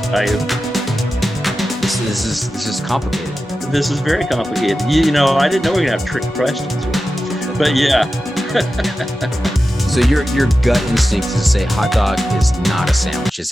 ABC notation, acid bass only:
X:1
M:4/4
L:1/16
Q:"Swing 16ths" 1/4=126
K:Bdor
V:1 name="Acid bass" clef=bass
B,, B,, B,,, D, B,, B, B, D, B,, B,,, D, D, B,, F, B, B,, | B,, B,, B,,, D, B,, B, B, D, B,, B,,, D, D, B,, F, B, B,, | B,, B,, B,,, D, B,, B, B, D, B,, B,,, D, D, B,, F, B, B,, | B,, B,, B,,, D, B,, B, B, D, B,, B,,, D, D, B,, F, B, B,, |
B,, B,, B,,, D, B,, B, B, D, B,, B,,, B,, B,, B,, B,, B,,, B, | B,, B,, B,,, D, B,, B, B, D, B,, B,,, D, D, B,, F, B, B,, | B,, B,, B,,, D, B,, B, B, D, B,, B,,, D, D, B,, F, B, B,, |]